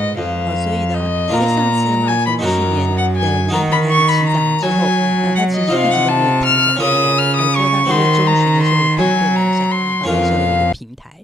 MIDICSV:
0, 0, Header, 1, 4, 480
1, 0, Start_track
1, 0, Key_signature, -6, "minor"
1, 0, Tempo, 754717
1, 848, Time_signature, 6, 3, 24, 8
1, 1320, Tempo, 728155
1, 3729, Key_signature, -5, "minor"
1, 7022, End_track
2, 0, Start_track
2, 0, Title_t, "Violin"
2, 0, Program_c, 0, 40
2, 0, Note_on_c, 0, 75, 62
2, 110, Note_off_c, 0, 75, 0
2, 114, Note_on_c, 0, 77, 60
2, 596, Note_on_c, 0, 75, 71
2, 606, Note_off_c, 0, 77, 0
2, 849, Note_on_c, 0, 82, 82
2, 859, Note_off_c, 0, 75, 0
2, 1320, Note_on_c, 0, 80, 79
2, 1330, Note_off_c, 0, 82, 0
2, 1441, Note_off_c, 0, 80, 0
2, 1444, Note_on_c, 0, 83, 71
2, 1492, Note_off_c, 0, 83, 0
2, 1558, Note_on_c, 0, 82, 72
2, 1911, Note_off_c, 0, 82, 0
2, 1915, Note_on_c, 0, 78, 73
2, 1964, Note_off_c, 0, 78, 0
2, 2033, Note_on_c, 0, 80, 74
2, 2273, Note_off_c, 0, 80, 0
2, 2282, Note_on_c, 0, 82, 89
2, 2330, Note_off_c, 0, 82, 0
2, 2403, Note_on_c, 0, 83, 75
2, 2451, Note_off_c, 0, 83, 0
2, 2523, Note_on_c, 0, 85, 88
2, 2646, Note_on_c, 0, 83, 78
2, 2656, Note_off_c, 0, 85, 0
2, 2759, Note_off_c, 0, 83, 0
2, 2763, Note_on_c, 0, 82, 84
2, 3000, Note_on_c, 0, 80, 87
2, 3010, Note_off_c, 0, 82, 0
2, 3478, Note_off_c, 0, 80, 0
2, 3482, Note_on_c, 0, 78, 81
2, 3532, Note_off_c, 0, 78, 0
2, 3608, Note_on_c, 0, 75, 75
2, 3724, Note_on_c, 0, 77, 91
2, 3733, Note_off_c, 0, 75, 0
2, 3847, Note_on_c, 0, 78, 84
2, 3857, Note_off_c, 0, 77, 0
2, 3964, Note_on_c, 0, 81, 81
2, 3974, Note_off_c, 0, 78, 0
2, 4201, Note_off_c, 0, 81, 0
2, 4205, Note_on_c, 0, 89, 89
2, 4441, Note_off_c, 0, 89, 0
2, 4450, Note_on_c, 0, 87, 83
2, 4687, Note_on_c, 0, 89, 86
2, 4697, Note_off_c, 0, 87, 0
2, 4801, Note_off_c, 0, 89, 0
2, 4805, Note_on_c, 0, 87, 84
2, 4930, Note_on_c, 0, 85, 84
2, 4940, Note_off_c, 0, 87, 0
2, 5166, Note_on_c, 0, 84, 85
2, 5176, Note_off_c, 0, 85, 0
2, 5403, Note_on_c, 0, 82, 82
2, 5413, Note_off_c, 0, 84, 0
2, 5635, Note_off_c, 0, 82, 0
2, 5639, Note_on_c, 0, 84, 83
2, 5872, Note_off_c, 0, 84, 0
2, 5882, Note_on_c, 0, 80, 77
2, 6121, Note_on_c, 0, 82, 74
2, 6131, Note_off_c, 0, 80, 0
2, 6357, Note_on_c, 0, 84, 79
2, 6367, Note_off_c, 0, 82, 0
2, 6594, Note_off_c, 0, 84, 0
2, 6598, Note_on_c, 0, 77, 82
2, 7022, Note_off_c, 0, 77, 0
2, 7022, End_track
3, 0, Start_track
3, 0, Title_t, "Harpsichord"
3, 0, Program_c, 1, 6
3, 0, Note_on_c, 1, 44, 39
3, 0, Note_on_c, 1, 65, 38
3, 0, Note_on_c, 1, 71, 35
3, 92, Note_off_c, 1, 44, 0
3, 111, Note_on_c, 1, 41, 42
3, 807, Note_off_c, 1, 65, 0
3, 811, Note_off_c, 1, 71, 0
3, 815, Note_on_c, 1, 62, 40
3, 818, Note_off_c, 1, 41, 0
3, 825, Note_on_c, 1, 65, 38
3, 835, Note_on_c, 1, 70, 39
3, 843, Note_on_c, 1, 46, 44
3, 1521, Note_off_c, 1, 62, 0
3, 1526, Note_on_c, 1, 63, 44
3, 1527, Note_off_c, 1, 65, 0
3, 1532, Note_off_c, 1, 46, 0
3, 1532, Note_off_c, 1, 70, 0
3, 1537, Note_on_c, 1, 66, 46
3, 1548, Note_on_c, 1, 70, 43
3, 1557, Note_on_c, 1, 42, 51
3, 2242, Note_off_c, 1, 63, 0
3, 2248, Note_off_c, 1, 66, 0
3, 2249, Note_on_c, 1, 63, 42
3, 2253, Note_off_c, 1, 42, 0
3, 2253, Note_off_c, 1, 70, 0
3, 2259, Note_on_c, 1, 66, 44
3, 2271, Note_on_c, 1, 70, 48
3, 2279, Note_on_c, 1, 51, 53
3, 2977, Note_off_c, 1, 51, 0
3, 3003, Note_on_c, 1, 54, 55
3, 3684, Note_off_c, 1, 63, 0
3, 3692, Note_off_c, 1, 66, 0
3, 3692, Note_on_c, 1, 63, 47
3, 3698, Note_off_c, 1, 70, 0
3, 3701, Note_on_c, 1, 65, 45
3, 3702, Note_off_c, 1, 54, 0
3, 3713, Note_on_c, 1, 72, 46
3, 3723, Note_on_c, 1, 48, 55
3, 4407, Note_off_c, 1, 63, 0
3, 4411, Note_off_c, 1, 65, 0
3, 4411, Note_on_c, 1, 61, 50
3, 4417, Note_off_c, 1, 72, 0
3, 4418, Note_off_c, 1, 48, 0
3, 4423, Note_on_c, 1, 65, 45
3, 4432, Note_on_c, 1, 70, 48
3, 4443, Note_on_c, 1, 49, 58
3, 5124, Note_off_c, 1, 61, 0
3, 5128, Note_on_c, 1, 60, 47
3, 5130, Note_off_c, 1, 65, 0
3, 5135, Note_off_c, 1, 70, 0
3, 5136, Note_off_c, 1, 49, 0
3, 5140, Note_on_c, 1, 66, 44
3, 5149, Note_on_c, 1, 72, 44
3, 5159, Note_on_c, 1, 51, 50
3, 5847, Note_off_c, 1, 51, 0
3, 5875, Note_on_c, 1, 54, 55
3, 6553, Note_off_c, 1, 60, 0
3, 6558, Note_off_c, 1, 66, 0
3, 6563, Note_off_c, 1, 72, 0
3, 6567, Note_on_c, 1, 61, 45
3, 6570, Note_off_c, 1, 54, 0
3, 6577, Note_on_c, 1, 65, 45
3, 6585, Note_on_c, 1, 70, 42
3, 6597, Note_on_c, 1, 41, 46
3, 7022, Note_off_c, 1, 41, 0
3, 7022, Note_off_c, 1, 61, 0
3, 7022, Note_off_c, 1, 65, 0
3, 7022, Note_off_c, 1, 70, 0
3, 7022, End_track
4, 0, Start_track
4, 0, Title_t, "Cello"
4, 0, Program_c, 2, 42
4, 0, Note_on_c, 2, 44, 59
4, 119, Note_off_c, 2, 44, 0
4, 122, Note_on_c, 2, 41, 62
4, 835, Note_off_c, 2, 41, 0
4, 849, Note_on_c, 2, 46, 61
4, 1547, Note_off_c, 2, 46, 0
4, 1563, Note_on_c, 2, 42, 69
4, 2268, Note_off_c, 2, 42, 0
4, 2283, Note_on_c, 2, 51, 71
4, 2991, Note_off_c, 2, 51, 0
4, 3005, Note_on_c, 2, 54, 69
4, 3715, Note_off_c, 2, 54, 0
4, 3732, Note_on_c, 2, 48, 70
4, 4422, Note_off_c, 2, 48, 0
4, 4446, Note_on_c, 2, 49, 73
4, 5150, Note_off_c, 2, 49, 0
4, 5164, Note_on_c, 2, 51, 76
4, 5873, Note_on_c, 2, 54, 69
4, 5883, Note_off_c, 2, 51, 0
4, 6593, Note_off_c, 2, 54, 0
4, 6597, Note_on_c, 2, 41, 72
4, 7022, Note_off_c, 2, 41, 0
4, 7022, End_track
0, 0, End_of_file